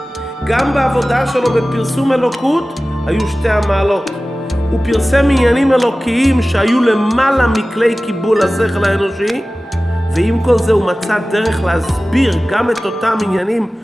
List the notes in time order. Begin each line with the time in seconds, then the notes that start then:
Already playing: D4 F#4 G4 A4 F#5 A5 D6 E6
0.15 D2, closed hi-hat
0.41 D2
0.57 C#2 F3 C4 D#4 A#4 D#6, finger snap, closed hi-hat
1.02 F6, closed hi-hat
1.28 C#6
1.43 C2 E3 B3 D4 A4 D5 E5 A5 D6, closed hi-hat
1.48 A4
1.89 closed hi-hat
2.15 D2
2.32 C6, finger snap, closed hi-hat
2.58 D2
2.76 D2, closed hi-hat
3.20 B5, closed hi-hat
3.63 closed hi-hat
4.06 B2 E3 D4 C5, finger snap, closed hi-hat
4.50 C#2, closed hi-hat
4.91 D2 E3 C4 D4 F#4 C6, closed hi-hat
4.97 F#4
5.37 C6, closed hi-hat
5.62 E2
5.80 finger snap, closed hi-hat
6.06 E2
6.24 E2, closed hi-hat
6.68 D6, closed hi-hat
7.11 D2, closed hi-hat
7.36 D2
7.55 E6, finger snap, closed hi-hat
7.98 closed hi-hat
8.36 F4 A6
8.41 F2 A3 E4 G4 A4 G5 A5 G6, closed hi-hat
8.84 closed hi-hat
9.11 E2
9.28 finger snap, closed hi-hat
9.54 E2
9.72 E2, closed hi-hat
10.16 closed hi-hat
10.58 closed hi-hat
11.01 F3 A3 E4 G4, finger snap, closed hi-hat
11.45 D#2 A5, closed hi-hat
11.83 F#4 C6
11.89 E2 A3 D4 F#4 D5 F#5 B5, kick, closed hi-hat
11.99 G4
12.32 closed hi-hat
12.58 F#2
12.76 D6, finger snap, closed hi-hat
13.02 F#2
13.20 F#2, closed hi-hat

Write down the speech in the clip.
גם בעבודה שלו בפרסום אלוקות היו שתי המעלות הוא פרסם עניינים אלוקיים שהיו למעלה מכלי קיבול השכל האנושי ועם כל זה הוא מצא דרך להסביר גם את אותם עניינים